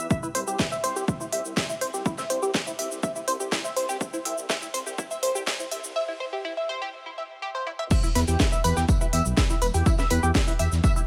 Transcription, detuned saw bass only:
0.35 0.43 C2 loud
0.48 0.56 C2 medium
0.84 0.92 C2 medium
0.96 1.04 C2 medium
1.33 1.41 C2 medium
1.45 1.53 C2 medium
1.81 1.90 C2 medium
1.94 2.02 C2 medium
2.30 2.39 C2 loud
2.43 2.51 C2 medium
2.79 2.87 C2 medium
2.91 2.99 C2 medium
3.28 3.36 C2 loud
3.40 3.48 C2 medium
3.77 3.85 C2 medium
3.89 3.97 C2 medium
4.25 4.34 C2 loud
4.38 4.46 C2 medium
4.74 4.83 C2 loud
4.87 4.95 C2 medium
5.23 5.31 C2 medium
5.35 5.43 C2 medium
5.72 5.80 C2 medium
5.84 5.92 C2 medium
8.15 8.24 E2 loud
8.28 8.36 E2 medium
8.64 8.73 E2 loud
8.77 8.85 E2 medium
9.13 9.21 E2 loud
9.25 9.34 B1 medium
9.62 9.70 E1 medium
9.74 9.82 E2 medium
10.11 10.19 E2 loud
10.23 10.31 E2 medium
10.59 10.68 E2 loud
10.72 10.80 E2 medium

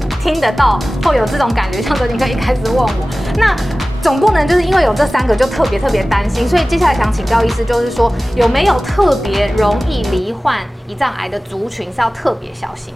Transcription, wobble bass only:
0.00 0.10 F#1 medium
0.58 1.03 F#1 loud
1.04 1.38 F#1 loud
1.87 2.08 F#1 medium
2.10 2.31 F#1 loud
2.33 2.41 F#1 loud
2.43 2.87 F#1 loud
2.89 3.23 F#1 loud
3.25 3.56 E1 loud
3.58 3.79 F#1 loud
4.27 4.72 F#1 loud
4.73 5.08 F#1 loud
5.56 5.64 F#1 loud
5.89 6.10 E1 loud
6.12 6.56 B1 loud
6.58 6.92 B1 loud
6.94 7.26 A1 loud
7.27 7.49 B1 medium
7.96 8.41 B1 loud
8.43 8.77 B1 loud
9.25 9.46 B1 loud
9.48 9.69 B1 medium
9.71 9.79 B1 loud
9.81 10.22 B1 loud

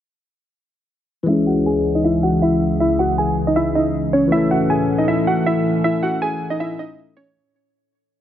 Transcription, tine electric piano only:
1.23 4.26 E3 medium
1.23 4.27 G#3 medium
1.29 4.29 C#4 medium
1.29 4.30 G#4 medium
4.27 7.30 E3 medium
4.27 7.31 A3 medium
4.34 7.33 C#4 medium
4.34 7.34 A4 medium

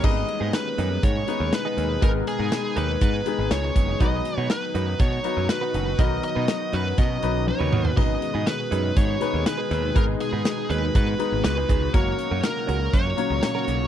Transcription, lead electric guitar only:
0.05 0.51 D#5 loud
0.54 1.05 B4 medium
1.04 1.54 C#5 loud
1.54 2.03 B4 medium
2.03 2.10 A#4 medium
2.28 2.77 G#4 medium
2.78 3.01 B4 medium
3.03 3.48 B4 loud
3.52 4.01 C#5 medium
4.01 4.47 D#5 loud
4.51 5.02 B4 medium
5.00 5.46 C#5 loud
5.50 6.01 B4 medium
5.99 6.23 D#5 loud
6.24 6.75 D#5 loud
6.74 6.97 B4 medium
6.98 7.44 D#5 loud
7.48 7.97 C#5 medium
7.97 8.48 D#5 loud
8.47 8.98 B4 medium
8.97 9.43 C#5 loud
9.47 9.96 B4 medium
9.96 10.03 A#4 medium
10.21 10.70 G#4 medium
10.71 10.93 B4 medium
10.96 11.42 B4 medium
11.45 11.91 B4 medium
11.94 12.45 C#5 medium
12.44 12.95 A#4 medium
12.94 13.87 C#5 medium

